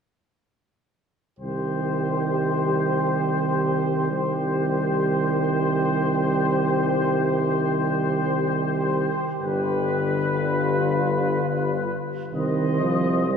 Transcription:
1.39 C2 D#3 G3 G4 C5
4.10 C2 D#3 G3 G4 C5
9.40 G1 D3 G3 B4
10.31 F4
12.33 C2 D#3 C4 C5 D#5
12.81 F3
13.29 G3 C4 C5 D#5

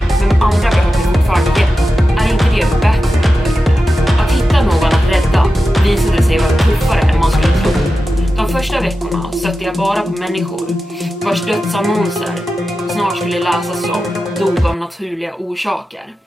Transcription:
Already playing: F4
0.09 F1 F3 G4, open hi-hat
0.20 F1 F3, closed hi-hat
0.30 F3 G4, kick, closed hi-hat
0.41 F1 F3 G#4, closed hi-hat
0.51 F2 F3 G#3, open hi-hat
0.62 F1 F3, closed hi-hat
0.72 G#3 F4, kick, clap, closed hi-hat
0.83 F1 F3, closed hi-hat
0.93 D#1 F3 C#4, open hi-hat
1.04 F1 F3, closed hi-hat
1.14 D#3 D#4, kick, closed hi-hat
1.25 D#1 D#3, closed hi-hat
1.35 D#2 D#3 D#4, clap, open hi-hat
1.46 D#1 D#3 D#4, closed hi-hat
1.56 D#3, kick, clap, closed hi-hat
1.67 D#1 D#3 D#4, closed hi-hat
1.77 A#1 D#3 F4, open hi-hat
1.88 D#1 D#3, closed hi-hat
1.98 D#3 D#4, kick, closed hi-hat
2.09 D#1 D#3 G4, closed hi-hat
2.19 D#1 D#3, open hi-hat
2.30 D#1 D#3 D#4, closed hi-hat
2.40 D#3 F4, kick, clap, closed hi-hat
2.51 D#1 D#3, closed hi-hat
2.61 D#1 D#4, open hi-hat
2.72 D#1 D#3, closed hi-hat
2.82 D4, kick, closed hi-hat
2.93 D#1 D#3 D#4, closed hi-hat
3.03 D#1 D#3 C4, open hi-hat
3.14 D#2 C4 D4, closed hi-hat
3.24 D#3 D#4, kick, clap, closed hi-hat
3.35 D#1 D#3, closed hi-hat
3.45 D#1 D#4, open hi-hat
3.56 D#1 D#3 D#4, closed hi-hat
3.66 D#3 F4, kick, closed hi-hat
3.77 D#1 F4, closed hi-hat
3.87 D#2 D#3 D#4, open hi-hat
3.98 D#1 D#3, closed hi-hat
4.08 D#4, kick, clap, closed hi-hat
4.19 D#1 D#3 D#4, closed hi-hat
4.29 A#1 D#3 D4, open hi-hat
4.40 D#1 D#3, closed hi-hat
4.50 D#4, kick, closed hi-hat
4.61 D#1 D#3, closed hi-hat
4.71 D#2 D#3, clap, open hi-hat
4.82 D#1 D#4, closed hi-hat
4.92 D#3, kick, clap, closed hi-hat
5.03 D#1 D#3, closed hi-hat
5.13 A#1 D#4 F4, open hi-hat
5.24 D#1 D#3, closed hi-hat
5.34 D#3, kick, closed hi-hat
5.45 D#1 D#4 G4, closed hi-hat
5.55 D#1 D#3, open hi-hat
5.65 D#1 D#3, closed hi-hat
5.76 D#4 F4, kick, clap, closed hi-hat
5.86 D#1 D#3, closed hi-hat
5.97 D#1 D#4, open hi-hat
6.07 D#1 D#3 D#4, closed hi-hat
6.18 D#3 A#3, kick, closed hi-hat
6.28 D#1 D#3, closed hi-hat
6.39 D#1 D#3 C4 D#4, clap, open hi-hat
6.49 D#2 D#3 A#3 C4, closed hi-hat
6.60 D#3, kick, clap, closed hi-hat
6.70 D#1 D#3 D#4, closed hi-hat
6.81 D#1 D#3 C4, open hi-hat
6.91 D#1 D#3, closed hi-hat
7.02 D#3 D#4, kick, closed hi-hat
7.12 F1 D#3 D4, closed hi-hat
7.23 F1 D#3, open hi-hat
7.33 F1 D#3, clap, closed hi-hat
7.44 F3 C4, kick, clap, closed hi-hat
7.54 D#1 D#3 G3, snare, closed hi-hat
7.65 D#1 F3 A3, snare, open hi-hat
7.75 D#1 D3 D#3, snare, closed hi-hat
7.86 F3 F4, closed hi-hat, impact
7.96 closed hi-hat
8.07 F4, closed hi-hat
8.17 F3, closed hi-hat
8.28 closed hi-hat
8.38 F4, closed hi-hat
8.49 F3, closed hi-hat
8.59 closed hi-hat
8.70 F4, closed hi-hat
8.80 F3, closed hi-hat
8.91 closed hi-hat
9.01 F4, closed hi-hat
9.12 F3, closed hi-hat
9.22 closed hi-hat
9.33 F4, closed hi-hat
9.43 F3, closed hi-hat
9.54 closed hi-hat
9.64 F4, closed hi-hat
9.75 F3, closed hi-hat
9.85 closed hi-hat
9.96 F4, closed hi-hat
10.06 F3, closed hi-hat
10.17 closed hi-hat
10.27 F4, closed hi-hat
10.37 F3, closed hi-hat
10.48 closed hi-hat
10.58 F4, closed hi-hat
10.69 F3, closed hi-hat
10.79 closed hi-hat
10.90 F4, closed hi-hat
11.00 F3, closed hi-hat
11.11 closed hi-hat
11.21 F4, closed hi-hat
11.32 F3, closed hi-hat
11.42 F3, closed hi-hat
11.53 F4, closed hi-hat
11.63 F3, closed hi-hat
11.74 F3, closed hi-hat
11.84 F4 G4, closed hi-hat
11.95 F3, closed hi-hat
12.05 F3, closed hi-hat
12.16 F4 G#4, closed hi-hat
12.26 F3, closed hi-hat
12.37 F3, closed hi-hat
12.47 F4 G4, closed hi-hat
12.58 F3, closed hi-hat
12.68 F4, closed hi-hat
12.79 F3 F4, closed hi-hat
12.89 F3 F4, closed hi-hat
13.00 F3, closed hi-hat
13.10 F3 F4, closed hi-hat
13.21 F3 F4, closed hi-hat
13.31 F3, closed hi-hat
13.42 F3 F4, closed hi-hat
13.52 F3 G4, closed hi-hat
13.63 F3, closed hi-hat
13.73 F3 F4, closed hi-hat
13.84 F3 G#4, closed hi-hat
13.94 F3 G#3, closed hi-hat
14.05 F3, closed hi-hat
14.15 G#3 F4, closed hi-hat
14.26 F3, closed hi-hat
14.36 F3 C#4, closed hi-hat
14.47 F3, closed hi-hat
14.57 F3, kick, snare, closed hi-hat, riser
14.68 closed hi-hat

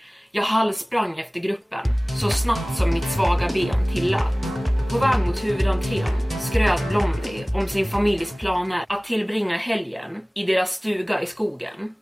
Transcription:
1.85 A2 G3 C4 A4, kick, closed hi-hat, ride
1.98 closed hi-hat
2.08 C3, open hi-hat, ride
2.21 A2, snare, closed hi-hat
2.31 A1, kick, cross-stick, snare, clap, closed hi-hat, ride
2.45 closed hi-hat
2.55 E3 G3 A3 C4 E4, open hi-hat, ride
2.68 C3, closed hi-hat
2.79 kick, closed hi-hat, ride
2.92 B2, cross-stick, snare, closed hi-hat
3.02 C3 G3 A3 C4 D4, cross-stick, open hi-hat, ride
3.15 A2, snare, closed hi-hat
3.26 kick, snare, clap, closed hi-hat, ride
3.38 A2, cross-stick, snare, closed hi-hat
3.49 cross-stick, snare, open hi-hat, ride
3.62 C3, closed hi-hat
3.72 A2, kick, closed hi-hat, ride
3.85 closed hi-hat
3.96 C3, open hi-hat, ride
4.09 A2, closed hi-hat
4.19 A1, kick, cross-stick, snare, clap, closed hi-hat, ride
4.32 closed hi-hat
4.43 E3 G3 A3 C4 F#4, open hi-hat, ride
4.56 C3, cross-stick, closed hi-hat
4.66 kick, clap, closed hi-hat, ride
4.79 B2, cross-stick, closed hi-hat, ride
4.90 C3, cross-stick, open hi-hat, ride
5.02 A2, snare, closed hi-hat
5.13 kick, snare, clap, closed hi-hat, ride
5.26 A2, closed hi-hat
5.37 cross-stick, open hi-hat, ride
5.49 C3, closed hi-hat
5.60 A2, kick, closed hi-hat, ride, cabasa
5.73 closed hi-hat
5.83 C3, open hi-hat, ride, cabasa
5.96 A2, snare, closed hi-hat, cabasa
6.07 A1, kick, cross-stick, snare, clap, closed hi-hat, ride, cabasa
6.20 closed hi-hat, cabasa
6.30 E3 G3 A3 C4 E4, open hi-hat, ride, cabasa
6.43 C3, closed hi-hat, cabasa
6.54 kick, closed hi-hat, ride, cabasa
6.66 B2, cross-stick, snare, closed hi-hat, cabasa
6.77 C3 G3 A3 C4 D4, cross-stick, open hi-hat, ride, cabasa
6.90 A2, snare, closed hi-hat, cabasa
7.00 kick, snare, clap, closed hi-hat, ride, cabasa
7.13 A2, cross-stick, snare, closed hi-hat, cabasa
7.24 cross-stick, snare, open hi-hat, ride, cabasa
7.37 C3, closed hi-hat, cabasa
7.47 A2, kick, closed hi-hat, ride, cabasa
7.60 snare, closed hi-hat, cabasa
7.71 C3, snare, open hi-hat, ride, cabasa
7.84 A2, closed hi-hat, cabasa
7.94 A1, kick, cross-stick, clap, closed hi-hat, ride, cabasa
8.07 snare, closed hi-hat, ride, cabasa
8.18 E3 G3 A3 C4 F#4, open hi-hat, ride, cabasa
8.31 C3, cross-stick, closed hi-hat, ride, cabasa
8.41 kick, clap, closed hi-hat, ride, cabasa
8.54 B2, cross-stick, snare, closed hi-hat, ride, cabasa
8.65 C3, cross-stick, open hi-hat, ride, cabasa
8.77 A2, snare, closed hi-hat, cabasa
8.88 kick, snare, clap, closed hi-hat, ride, cabasa
9.01 A2 G3 A3 C4 F#4, closed hi-hat, cabasa
9.12 cross-stick, open hi-hat, ride, cabasa
9.24 C3, snare, closed hi-hat, cabasa

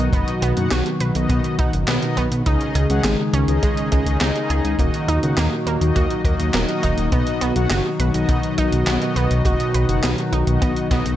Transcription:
Already playing: B2 D#3 F#3 D#4 F#4
0.13 F#1 B2 B3 D#4 F#4 D#5, kick, closed hi-hat
0.28 closed hi-hat
0.42 B1 B3, closed hi-hat
0.57 F#1 B2 B3 D#4 F#4 F#5, closed hi-hat
0.71 B1 F#4, snare, clap, closed hi-hat
0.86 closed hi-hat
1.00 B1 B4, closed hi-hat
1.15 B1 B2 B3 D#4 F#4 D#5, closed hi-hat
1.29 B1 B3, kick, closed hi-hat
1.44 closed hi-hat
1.59 B1 B2 B3 D#4 F#4 F#5, kick, closed hi-hat
1.73 F#1, closed hi-hat
1.88 B1 B3, snare, clap, closed hi-hat
2.02 B2 B3 D#4 F#4 D#5, closed hi-hat
2.17 B1 B3, kick, closed hi-hat
2.31 B1, closed hi-hat
2.46 C#2 C#3 G#3 C#4 D#4 G#4 D#5, kick, closed hi-hat
2.61 closed hi-hat
2.75 C#2 G#4, closed hi-hat
2.90 C#2 C#3 C#4 D#4 G#4 F#5, closed hi-hat
3.04 G#1 G#3, snare, clap, closed hi-hat
3.33 C#2 C#4, closed hi-hat
3.48 C#2 C#3 C#4 D#4 G#4 D#5, closed hi-hat
3.63 C#2 G#3, kick, closed hi-hat
3.77 closed hi-hat
3.92 C#2 C#3 G#3 C#4 D#4 G#4 D#5, kick, closed hi-hat
4.06 C#2, closed hi-hat
4.21 C#2 D#4, snare, clap, closed hi-hat
4.35 C#3 C#4 D#4 G#4 D#5, closed hi-hat
4.50 C#2 G#4, closed hi-hat
4.64 C#2, closed hi-hat
4.79 D#1 A#2 D#3 F#3 A#3 D#4 F#4 D#5, kick, closed hi-hat
4.94 closed hi-hat
5.08 D#2 D#4, closed hi-hat
5.23 C#2 D#3 A#3 D#4 F#4 F#5, closed hi-hat
5.38 D#2 A#3, snare, clap, closed hi-hat
5.66 D#2 A#3, closed hi-hat
5.81 D#2 D#3 A#3 D#4 F#4 D#5, closed hi-hat
5.96 D#2 F#4, kick, closed hi-hat
6.10 closed hi-hat
6.25 D#2 D#3 A#3 D#4 F#4 A#4 D#5, kick, closed hi-hat
6.39 D#2, closed hi-hat
6.54 D#1 A#3, snare, clap, closed hi-hat
6.68 D#3 A#3 D#4 F#4 D#5, closed hi-hat
6.83 D#1 D#4, kick, closed hi-hat
6.98 D#1, closed hi-hat
7.12 B1 B2 D#3 B3 D#4 F#4 D#5, kick, closed hi-hat
7.27 closed hi-hat
7.41 B1 B3, closed hi-hat
7.56 B1 B2 B3 D#4 F#4 F#5, closed hi-hat
7.70 F#1 F#4, snare, clap, closed hi-hat
8.00 B1 B4, closed hi-hat
8.14 B1 B2 B3 D#4 F#4 D#5, closed hi-hat
8.29 B1 B3, kick, closed hi-hat
8.43 closed hi-hat
8.58 B1 B2 B3 D#4 F#4 D#5, kick, closed hi-hat
8.72 B1, closed hi-hat
8.87 B1 B3, snare, clap, closed hi-hat
9.02 B2 B3 D#4 F#4 D#5, closed hi-hat
9.16 B1 B3, closed hi-hat
9.31 B1, closed hi-hat
9.45 F#1 B2 B3 D#4 F#4 D#5, kick, closed hi-hat
9.60 closed hi-hat
9.74 B1 B4, closed hi-hat
9.89 F#1 B2 B3 D#4 F#4 F#5, closed hi-hat
10.03 B1 B3, snare, clap, closed hi-hat
10.18 closed hi-hat
10.33 B1 D#4, closed hi-hat
10.47 B1 B2 B3 D#4 F#4 D#5, closed hi-hat
10.62 B1 B3, kick, closed hi-hat
10.76 closed hi-hat
10.91 B1 B2 B3 D#4 F#4 D#5, kick, snare, closed hi-hat
11.05 B1, closed hi-hat

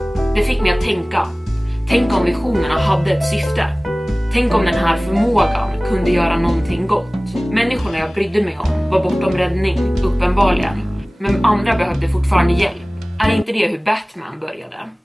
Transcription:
Already playing: E1 G4 B4
0.15 E1 E4 G4, open hi-hat
0.49 G#4
0.59 F#4 A4
0.81 E2, closed hi-hat
1.24 open hi-hat
1.46 A1, open hi-hat
1.89 G3 B3 C#4 E4
2.11 C#5, cross-stick, snare, closed hi-hat
2.15 A4
2.46 A#4
2.55 G4 B4, kick, open hi-hat
2.76 D2 C5 E5, open hi-hat
3.21 C5 E5
3.43 A4 C5, closed hi-hat
3.85 D#2 G4 B4
4.07 A1, open hi-hat
4.50 F3 G3 C4 E4 B4 D5
4.72 A1 C5 E5, cross-stick, closed hi-hat
5.16 D5 F5, open hi-hat
5.38 G1 D5 G5, open hi-hat
5.73 A4
5.81 G4 B4
6.02 F3 A3 B3 D4, snare
6.45 C2, snare
6.68 B1, mid tom
7.14 mid tom
7.33 F#3 A3 C#4 D#4, snare
7.78 kick, crash
7.98 E2
8.64 D#2, hi-hat pedal, ride
8.69 D#4 D#5
9.08 F#3 G#3 B3 C#4 F#4, snare, ride
9.12 G#4 C#5
9.30 C#2, ride
9.76 B3 F#4 G#4 B4, snare
9.95 F#1, hi-hat pedal, ride
10.39 F#3 G#3 B3 E4 G#4, ride
10.44 G#3 C#4 E4
10.61 G#1, ride
11.05 muted upright bass stroke
11.26 B1 F#3 G#3 B3 D4, hi-hat pedal, ride
11.71 kick, ride
11.91 C#2, ride
12.36 F3 G#3 B3 F4
12.58 F2, hi-hat pedal, ride
13.02 ride
13.23 F#2 E3 G#3 A3 C#4, ride

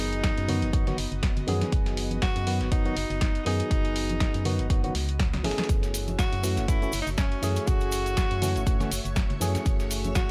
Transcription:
Already playing: F#1 D#3 F#3 B3 D#4 F#4 G#4 D#5
0.13 closed hi-hat
0.24 kick, snare, closed hi-hat
0.38 F#2, closed hi-hat
0.48 D#3 F#3 B3 F#4, closed hi-hat, open hi-hat, low conga
0.62 F#1, closed hi-hat
0.73 D#3 F#3 B3 F#4, kick, closed hi-hat
0.87 D#3 F#3 B3 F#4, snare, closed hi-hat, low conga
0.98 F#1, closed hi-hat, open hi-hat
1.12 F#1, closed hi-hat
1.23 kick, snare, closed hi-hat
1.37 closed hi-hat, low conga
1.47 F#2 D#3 F#3 B3 G#4, closed hi-hat, open hi-hat, high conga
1.61 snare, closed hi-hat, high conga
1.72 F#1, kick, closed hi-hat
1.86 snare, closed hi-hat
1.97 closed hi-hat, open hi-hat
2.11 closed hi-hat, high conga
2.22 F#4, kick, snare, closed hi-hat
2.36 F#2, closed hi-hat
2.46 D#3 F#3 B3 F#4, closed hi-hat, open hi-hat
2.61 F#1, snare, closed hi-hat
2.71 D#3 F#3 B3 D#4 F#4, kick, closed hi-hat
2.85 D#3 F#3 B3 F#4, closed hi-hat
2.96 F#1, closed hi-hat, open hi-hat
3.10 F#1, closed hi-hat
3.21 kick, snare, closed hi-hat
3.35 closed hi-hat
3.45 F#2 D#3 F#3 B3 D#4 G#4, closed hi-hat, open hi-hat
3.60 closed hi-hat
3.71 F#1, kick, closed hi-hat
3.85 closed hi-hat
3.96 closed hi-hat, open hi-hat
4.10 closed hi-hat, high conga
4.20 kick, snare, closed hi-hat
4.34 F#2, closed hi-hat
4.45 D#3 F#3 B3 F#4, closed hi-hat, open hi-hat, low conga
4.59 F#1, closed hi-hat
4.70 D#3 F#3 B3 F#4, kick, closed hi-hat
4.83 F#1 D#3 F#3 B3 F#4, closed hi-hat, low conga
4.95 C#2, snare, closed hi-hat, open hi-hat
5.09 closed hi-hat
5.19 kick, snare, closed hi-hat
5.33 snare, closed hi-hat, low conga
5.44 F#1 E3 A3 C#4 G#4, snare, closed hi-hat, open hi-hat, high conga
5.51 snare, closed hi-hat
5.58 snare, closed hi-hat, high conga
5.64 snare, closed hi-hat
5.69 F#1 A3 F#4 C#5 E5 C#6, kick, closed hi-hat, cabasa
5.83 snare, closed hi-hat, cabasa
5.94 closed hi-hat, open hi-hat, cabasa
6.08 closed hi-hat, high conga, cabasa
6.19 F#4, kick, snare, closed hi-hat, cabasa
6.33 F#2, closed hi-hat
6.43 E3 A3 C#4 F#4, closed hi-hat, open hi-hat, cabasa
6.57 F#1, snare, closed hi-hat, cabasa
6.68 E3 A3 C#4 E4 F#4, kick, closed hi-hat, cabasa
6.82 E3 A3 C#4 F#4, closed hi-hat, cabasa
6.92 F#1, closed hi-hat, open hi-hat, cabasa
7.02 D#4
7.07 F#1, closed hi-hat, cabasa
7.18 C#4, kick, snare, closed hi-hat, cabasa
7.32 closed hi-hat
7.42 F#2 E3 A3 C#4 G#4, closed hi-hat, open hi-hat, cabasa
7.56 closed hi-hat, cabasa
7.67 F#1 F#4, kick, closed hi-hat, cabasa
7.80 closed hi-hat, cabasa
7.92 closed hi-hat, open hi-hat, cabasa
8.06 closed hi-hat, cabasa
8.17 kick, snare, closed hi-hat, cabasa
8.31 F#2, closed hi-hat
8.41 E3 A3 C#4 F#4, closed hi-hat, open hi-hat, low conga, cabasa
8.56 F#1, closed hi-hat, cabasa
8.66 E3 A3 C#4 F#4, kick, closed hi-hat, cabasa
8.80 E3 A3 C#4 F#4, snare, closed hi-hat, low conga, cabasa
8.91 F#1, closed hi-hat, open hi-hat, cabasa
9.05 F#1, closed hi-hat, cabasa
9.16 kick, snare, closed hi-hat, cabasa
9.30 closed hi-hat, low conga
9.40 F#2 E3 A3 C#4 G#4, closed hi-hat, open hi-hat, high conga, cabasa
9.55 snare, closed hi-hat, high conga, cabasa
9.66 F#1, kick, closed hi-hat, cabasa
9.80 snare, closed hi-hat, cabasa
9.91 closed hi-hat, open hi-hat, cabasa
10.04 closed hi-hat, high conga, cabasa
10.15 F#4, kick, snare, closed hi-hat, cabasa

